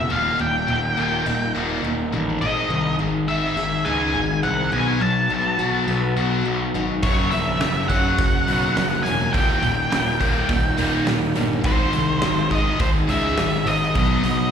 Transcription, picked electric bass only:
0, 0, Header, 1, 2, 480
1, 0, Start_track
1, 0, Tempo, 577478
1, 84, Time_signature, 4, 2, 24, 8
1, 12061, End_track
2, 0, Start_track
2, 0, Title_t, "Picked electric bass"
2, 0, Program_c, 0, 34
2, 93, Note_on_c, 0, 27, 85
2, 297, Note_off_c, 0, 27, 0
2, 334, Note_on_c, 0, 27, 92
2, 538, Note_off_c, 0, 27, 0
2, 572, Note_on_c, 0, 27, 81
2, 776, Note_off_c, 0, 27, 0
2, 807, Note_on_c, 0, 27, 86
2, 1014, Note_off_c, 0, 27, 0
2, 1046, Note_on_c, 0, 27, 77
2, 1253, Note_off_c, 0, 27, 0
2, 1281, Note_on_c, 0, 27, 85
2, 1490, Note_off_c, 0, 27, 0
2, 1524, Note_on_c, 0, 27, 78
2, 1732, Note_off_c, 0, 27, 0
2, 1761, Note_on_c, 0, 33, 91
2, 1970, Note_off_c, 0, 33, 0
2, 1998, Note_on_c, 0, 32, 90
2, 2208, Note_off_c, 0, 32, 0
2, 2238, Note_on_c, 0, 36, 89
2, 2448, Note_off_c, 0, 36, 0
2, 2482, Note_on_c, 0, 32, 82
2, 2898, Note_off_c, 0, 32, 0
2, 2962, Note_on_c, 0, 32, 85
2, 3171, Note_off_c, 0, 32, 0
2, 3208, Note_on_c, 0, 37, 88
2, 3414, Note_off_c, 0, 37, 0
2, 3446, Note_on_c, 0, 32, 90
2, 3653, Note_off_c, 0, 32, 0
2, 3686, Note_on_c, 0, 36, 75
2, 3893, Note_off_c, 0, 36, 0
2, 3926, Note_on_c, 0, 35, 95
2, 4133, Note_off_c, 0, 35, 0
2, 4163, Note_on_c, 0, 35, 83
2, 4371, Note_off_c, 0, 35, 0
2, 4402, Note_on_c, 0, 35, 79
2, 4611, Note_off_c, 0, 35, 0
2, 4637, Note_on_c, 0, 35, 92
2, 4848, Note_off_c, 0, 35, 0
2, 4879, Note_on_c, 0, 35, 87
2, 5089, Note_off_c, 0, 35, 0
2, 5121, Note_on_c, 0, 35, 97
2, 5330, Note_off_c, 0, 35, 0
2, 5365, Note_on_c, 0, 35, 76
2, 5572, Note_off_c, 0, 35, 0
2, 5605, Note_on_c, 0, 32, 85
2, 5813, Note_off_c, 0, 32, 0
2, 5847, Note_on_c, 0, 30, 89
2, 6053, Note_off_c, 0, 30, 0
2, 6087, Note_on_c, 0, 34, 76
2, 6294, Note_off_c, 0, 34, 0
2, 6328, Note_on_c, 0, 30, 88
2, 6742, Note_off_c, 0, 30, 0
2, 6804, Note_on_c, 0, 30, 83
2, 7012, Note_off_c, 0, 30, 0
2, 7053, Note_on_c, 0, 35, 92
2, 7257, Note_off_c, 0, 35, 0
2, 7285, Note_on_c, 0, 30, 85
2, 7492, Note_off_c, 0, 30, 0
2, 7528, Note_on_c, 0, 28, 85
2, 7734, Note_off_c, 0, 28, 0
2, 7765, Note_on_c, 0, 27, 92
2, 7972, Note_off_c, 0, 27, 0
2, 8005, Note_on_c, 0, 27, 84
2, 8212, Note_off_c, 0, 27, 0
2, 8239, Note_on_c, 0, 27, 96
2, 8448, Note_off_c, 0, 27, 0
2, 8484, Note_on_c, 0, 27, 91
2, 8691, Note_off_c, 0, 27, 0
2, 8721, Note_on_c, 0, 27, 92
2, 8930, Note_off_c, 0, 27, 0
2, 8959, Note_on_c, 0, 27, 92
2, 9168, Note_off_c, 0, 27, 0
2, 9204, Note_on_c, 0, 27, 78
2, 9411, Note_off_c, 0, 27, 0
2, 9443, Note_on_c, 0, 31, 84
2, 9650, Note_off_c, 0, 31, 0
2, 9678, Note_on_c, 0, 32, 91
2, 9888, Note_off_c, 0, 32, 0
2, 9924, Note_on_c, 0, 36, 84
2, 10131, Note_off_c, 0, 36, 0
2, 10164, Note_on_c, 0, 32, 78
2, 10579, Note_off_c, 0, 32, 0
2, 10637, Note_on_c, 0, 32, 94
2, 10847, Note_off_c, 0, 32, 0
2, 10876, Note_on_c, 0, 37, 92
2, 11086, Note_off_c, 0, 37, 0
2, 11118, Note_on_c, 0, 32, 76
2, 11327, Note_off_c, 0, 32, 0
2, 11354, Note_on_c, 0, 32, 80
2, 11565, Note_off_c, 0, 32, 0
2, 11598, Note_on_c, 0, 35, 81
2, 11807, Note_off_c, 0, 35, 0
2, 11835, Note_on_c, 0, 35, 87
2, 12046, Note_off_c, 0, 35, 0
2, 12061, End_track
0, 0, End_of_file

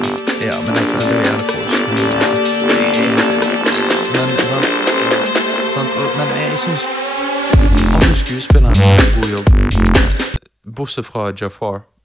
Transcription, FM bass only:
0, 0, Header, 1, 2, 480
1, 0, Start_track
1, 0, Key_signature, -2, "minor"
1, 0, Tempo, 483871
1, 1712, Time_signature, 4, 2, 24, 8
1, 10278, End_track
2, 0, Start_track
2, 0, Title_t, "FM bass"
2, 0, Program_c, 0, 39
2, 0, Note_on_c, 0, 31, 92
2, 155, Note_off_c, 0, 31, 0
2, 657, Note_on_c, 0, 34, 93
2, 977, Note_off_c, 0, 34, 0
2, 992, Note_on_c, 0, 33, 96
2, 1354, Note_off_c, 0, 33, 0
2, 1618, Note_on_c, 0, 31, 94
2, 1835, Note_off_c, 0, 31, 0
2, 1858, Note_on_c, 0, 33, 96
2, 2315, Note_off_c, 0, 33, 0
2, 2578, Note_on_c, 0, 31, 95
2, 2897, Note_off_c, 0, 31, 0
2, 2913, Note_on_c, 0, 33, 97
2, 3275, Note_off_c, 0, 33, 0
2, 3298, Note_on_c, 0, 31, 94
2, 3377, Note_off_c, 0, 31, 0
2, 3392, Note_on_c, 0, 31, 96
2, 3515, Note_off_c, 0, 31, 0
2, 3538, Note_on_c, 0, 29, 96
2, 3617, Note_off_c, 0, 29, 0
2, 3633, Note_on_c, 0, 31, 96
2, 3995, Note_off_c, 0, 31, 0
2, 4497, Note_on_c, 0, 34, 98
2, 4817, Note_off_c, 0, 34, 0
2, 4832, Note_on_c, 0, 33, 100
2, 5194, Note_off_c, 0, 33, 0
2, 5455, Note_on_c, 0, 31, 96
2, 5551, Note_off_c, 0, 31, 0
2, 7472, Note_on_c, 0, 31, 96
2, 7595, Note_off_c, 0, 31, 0
2, 7617, Note_on_c, 0, 29, 97
2, 8074, Note_off_c, 0, 29, 0
2, 8578, Note_on_c, 0, 34, 98
2, 8657, Note_off_c, 0, 34, 0
2, 8672, Note_on_c, 0, 43, 99
2, 8897, Note_off_c, 0, 43, 0
2, 9392, Note_on_c, 0, 31, 98
2, 9617, Note_off_c, 0, 31, 0
2, 9630, Note_on_c, 0, 29, 99
2, 9994, Note_off_c, 0, 29, 0
2, 10278, End_track
0, 0, End_of_file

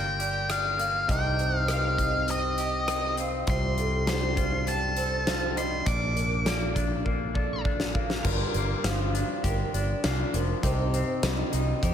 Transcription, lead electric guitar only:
0, 0, Header, 1, 2, 480
1, 0, Start_track
1, 0, Key_signature, -2, "minor"
1, 0, Tempo, 596421
1, 879, Time_signature, 4, 2, 24, 8
1, 9602, End_track
2, 0, Start_track
2, 0, Title_t, "Lead electric guitar"
2, 0, Program_c, 0, 29
2, 0, Note_on_c, 0, 79, 68
2, 406, Note_off_c, 0, 79, 0
2, 409, Note_on_c, 0, 77, 64
2, 895, Note_off_c, 0, 77, 0
2, 898, Note_on_c, 0, 79, 68
2, 1269, Note_off_c, 0, 79, 0
2, 1269, Note_on_c, 0, 77, 68
2, 1373, Note_off_c, 0, 77, 0
2, 1373, Note_on_c, 0, 77, 64
2, 1855, Note_off_c, 0, 77, 0
2, 1858, Note_on_c, 0, 75, 60
2, 2536, Note_off_c, 0, 75, 0
2, 2814, Note_on_c, 0, 84, 68
2, 3283, Note_off_c, 0, 84, 0
2, 3293, Note_on_c, 0, 84, 67
2, 3768, Note_on_c, 0, 81, 72
2, 3780, Note_off_c, 0, 84, 0
2, 4490, Note_on_c, 0, 84, 69
2, 4505, Note_off_c, 0, 81, 0
2, 4708, Note_off_c, 0, 84, 0
2, 4730, Note_on_c, 0, 86, 74
2, 6132, Note_off_c, 0, 86, 0
2, 9602, End_track
0, 0, End_of_file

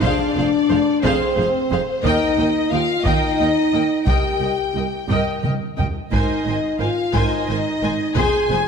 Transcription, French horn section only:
0, 0, Header, 1, 2, 480
1, 0, Start_track
1, 0, Tempo, 674916
1, 18, Time_signature, 6, 3, 24, 8
1, 2898, Tempo, 683371
1, 6128, End_track
2, 0, Start_track
2, 0, Title_t, "French horn section"
2, 0, Program_c, 0, 60
2, 16, Note_on_c, 0, 62, 79
2, 729, Note_on_c, 0, 60, 82
2, 737, Note_off_c, 0, 62, 0
2, 1321, Note_off_c, 0, 60, 0
2, 1442, Note_on_c, 0, 63, 91
2, 1918, Note_off_c, 0, 63, 0
2, 1929, Note_on_c, 0, 65, 82
2, 2172, Note_off_c, 0, 65, 0
2, 2177, Note_on_c, 0, 63, 90
2, 2899, Note_off_c, 0, 63, 0
2, 2899, Note_on_c, 0, 67, 72
2, 3606, Note_off_c, 0, 67, 0
2, 4341, Note_on_c, 0, 63, 72
2, 4791, Note_off_c, 0, 63, 0
2, 4818, Note_on_c, 0, 65, 67
2, 5058, Note_off_c, 0, 65, 0
2, 5068, Note_on_c, 0, 63, 79
2, 5784, Note_off_c, 0, 63, 0
2, 5786, Note_on_c, 0, 68, 92
2, 6128, Note_off_c, 0, 68, 0
2, 6128, End_track
0, 0, End_of_file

